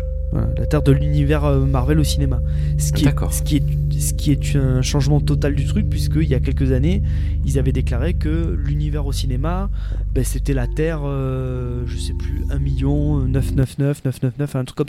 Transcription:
Already playing: G1 D2 C5
10.58 G1 D2 G3 F4
10.78 C4
12.06 F4

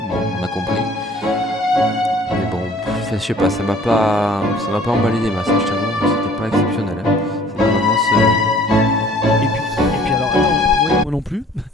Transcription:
0.10 A1 A2 A3 C#4 E4 C#5 G#5
0.67 A1 A2 A3 C#4 E4 C#5
1.22 A1 A2 A3 C#4 E4 C#5 F#5
1.75 A1 A2 A3 C#4 E4 C#5
2.29 A1 A3 C#4 E4 C#5 E5
2.33 A2
2.84 A1 A2 A3 C#4 E4 C#5
3.38 G#1 G#2 B3 D4 F4 B4 D5
3.89 G#1 G#2 B3 D4 F4 B4
4.40 G#1 G#2 B3 D4 F4 B4 C#5
4.92 G#1 G#2 B3 D4 F4 B4 D5
5.46 G#1 G#2 B3 D4 F4 B4
6.00 G#1 G#2 B3 D4 F4 B4
6.52 G#1 G#2 B3 D4 F4 B4
7.04 G#1 G#2 B3 D4 F4 B4
7.59 A1 A2 A3 C#4 E4 C#5 B5
8.15 A1 A2 A3 C#4 E4 C#5
8.69 A1 A2 A3 C#4 E4 C#5 A5
9.22 A1 A2 A3 C#4 E4 C#5
9.77 D2 F#3 D4 F#4 B4 G#5
10.33 D2 F#3 D4 F#4 B4
10.88 D2 F#3 D4 F#4 B4

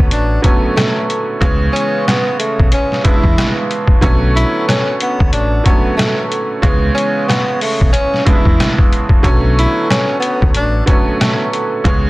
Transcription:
Already playing: D3 F#3 A3 B3 C#4
0.00 D2
0.11 A1 D4, closed hi-hat
0.42 D3 F#3 A3 B3 C#4, kick, closed hi-hat
0.76 A3, cross-stick, snare, closed hi-hat
1.10 closed hi-hat
1.41 C#2 C#3 E3 G#3 B3 C#4, kick, closed hi-hat
1.73 C#4, closed hi-hat
2.07 B3, cross-stick, snare, closed hi-hat
2.39 A3, closed hi-hat
2.60 B1, kick
2.72 C#4, closed hi-hat
2.92 snare
3.04 C#3 E3 G#3 B3 D4 E4, kick, closed hi-hat
3.14 E4
3.24 E2, kick
3.38 cross-stick, snare, closed hi-hat
3.71 closed hi-hat
3.88 kick
4.01 B1 D3 F#3 A3 B3 C#4, kick, closed hi-hat
4.36 E4, closed hi-hat
4.68 C#4, cross-stick, snare, closed hi-hat
5.00 B3, closed hi-hat
5.20 D2, kick
5.33 A1 D4, closed hi-hat
5.64 D3 F#3 A3 B3 C#4, kick, closed hi-hat
5.97 A3, cross-stick, snare, closed hi-hat
6.32 closed hi-hat
6.62 C#2 C#3 E3 G#3 B3 C#4, kick, closed hi-hat
6.95 C#4, closed hi-hat
7.28 B3, cross-stick, snare, closed hi-hat
7.61 A3, open hi-hat
7.81 B1, kick
7.92 C#4, closed hi-hat
8.14 snare
8.25 C#3 E3 G#3 B3 D4 E4, kick, closed hi-hat
8.35 E4
8.45 E2, kick
8.60 cross-stick, snare, closed hi-hat
8.78 kick
8.93 closed hi-hat
9.09 kick
9.23 B1 D3 F#3 A3 B3 C#4, kick, closed hi-hat
9.59 E4, closed hi-hat
9.90 C#4, cross-stick, snare, closed hi-hat
10.20 B3, closed hi-hat
10.42 D2, kick
10.54 A1 D4, closed hi-hat
10.86 D3 F#3 A3 B3 C#4, kick, closed hi-hat
11.20 A3, cross-stick, snare, closed hi-hat
11.53 closed hi-hat
11.84 C#2 C#3 E3 G#3 B3 C#4, kick, closed hi-hat

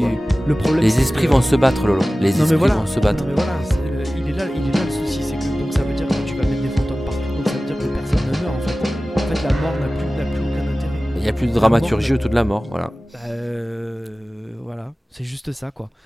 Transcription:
Already playing: B1 F#3 A#3 B3 D#4 F4 A#4 D#5 A#5
0.29 A#1 F#3 B3 D#4 A#4, kick, closed hi-hat
0.41 F#4
0.63 C#2 D#4, snare, closed hi-hat
0.86 F#4
0.98 D#2 F#3 G#3 B3 D#4 A#4, kick, closed hi-hat
1.15 A#3
1.30 B1 F#3 B3 D#4 A#4, kick, closed hi-hat
1.66 B1 F#3, snare, closed hi-hat
2.00 B2 A#3, snare, closed hi-hat
2.34 F#2 F#3, closed hi-hat
2.68 F#1 D#4, kick, closed hi-hat
3.01 A#1 F#3 B3 D#4 A#4, kick, closed hi-hat
3.36 D#2 D#4, snare, closed hi-hat
3.70 C#2 C#3 G#3 C#4 F4 G#4 C5 F5 C6, kick, closed hi-hat
4.05 C#3 C#4, closed hi-hat
4.39 F3 C#4, closed hi-hat
4.56 C2
4.73 G#1 G#3 D#4, snare, closed hi-hat
5.07 F1 F3 C#4, closed hi-hat
5.41 closed hi-hat
5.74 A#1 F3 G#3 C#4 F4 C#5, kick, closed hi-hat
6.09 G#1, snare, closed hi-hat
6.42 C2 G#3 C#4 F4 C5, kick, open hi-hat
6.75 C#2 G#3 C#4 F4 C5, kick, closed hi-hat
7.11 C#2 F3, closed hi-hat
7.45 C#3 G#3, snare, closed hi-hat
7.79 C#2 F3, closed hi-hat
8.13 G#1, kick, snare
8.32 snare
8.45 C2 F3 G#3 C#4 F4 C5
8.66 snare
8.81 D#2 C4, snare
9.14 C2 G#3 C#4 F4 C5, snare
9.34 snare
9.44 C#3 G#3 C#4
9.50 C#2 C#3 F3 G#3 F4 C5 F5, kick, china
9.54 G#3 C5
9.60 C4

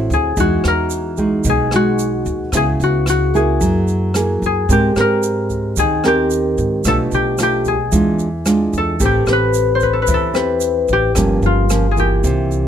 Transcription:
Already playing: A2 C4 E4 F#4 A4
0.10 D2 G#4, kick, closed hi-hat, shaker
0.37 E2 E3 G#3 D#4 F#4, kick, closed hi-hat, shaker
0.64 E2 A#4, cross-stick, closed hi-hat, shaker
0.90 closed hi-hat, shaker
1.17 G#3 D#4 F#4, kick, closed hi-hat, shaker
1.44 B1 B2, kick, closed hi-hat, shaker
1.49 G#4
1.71 G#3 D#4 F#4, cross-stick, closed hi-hat, shaker
1.76 F#4
1.99 closed hi-hat, shaker
2.26 D#2, kick, closed hi-hat, shaker
2.52 C#2 C#3 B3 E4 G#4, kick, cross-stick, closed hi-hat, shaker
2.57 G#4
2.79 C#2, closed hi-hat, shaker
2.83 F#4
3.06 F#4, cross-stick, closed hi-hat, shaker
3.34 A#3 E4 G#4, kick, closed hi-hat, shaker
3.61 F#2 F#3, kick, closed hi-hat, shaker
3.88 closed hi-hat, shaker
4.14 A#3 E4 G#4, cross-stick, closed hi-hat, shaker
4.42 F#2, kick, closed hi-hat, shaker
4.46 G#4
4.69 G#2 G#3 C4 G4 A#4, kick, closed hi-hat, shaker
4.96 G#2 C4 G4 A#4, cross-stick, closed hi-hat, shaker
5.00 A#4
5.23 closed hi-hat, shaker
5.50 kick, closed hi-hat, shaker
5.76 D#2 D#3 G#4, kick, closed hi-hat, shaker
6.04 C4 G4 A#4, cross-stick, closed hi-hat, shaker
6.31 closed hi-hat, shaker
6.58 G#2, kick, closed hi-hat, shaker
6.84 B1 B2 A3 D4 F4 A4, kick, cross-stick, closed hi-hat, shaker
7.11 B1 G4, closed hi-hat, shaker
7.38 A3 D4 F4, cross-stick, closed hi-hat, shaker
7.43 G4
7.65 G#4, kick, closed hi-hat, shaker
7.92 E2 E3 G#3 D4 F4, kick, closed hi-hat, shaker
8.19 closed hi-hat, shaker
8.45 G#3 D4 F4, cross-stick, closed hi-hat, shaker
8.73 E2, kick, closed hi-hat, shaker
8.78 A4
9.00 A1 A3 C4 G4 B4, kick, closed hi-hat, shaker
9.05 G4
9.26 A1 C4 G4 B4, cross-stick, closed hi-hat, shaker
9.33 B4
9.54 closed hi-hat, shaker
9.75 C5
9.80 B4, kick, closed hi-hat, shaker
9.93 A4
10.02 B4
10.07 E2 E3, kick, closed hi-hat, shaker
10.14 A4
10.33 C4 G4 B4, cross-stick, closed hi-hat, shaker
10.60 closed hi-hat, shaker
10.88 A1, kick, closed hi-hat, shaker
10.93 G4
11.15 G1 G2 F3 A#3 C#4, kick, cross-stick, closed hi-hat, shaker
11.42 G1 F4, closed hi-hat, shaker
11.70 F3 A#3 C#4, cross-stick, closed hi-hat, shaker
11.91 G#4
11.96 E3 A#3 G4, kick, closed hi-hat, shaker
12.24 C2 C3, kick, closed hi-hat, shaker
12.51 closed hi-hat, shaker

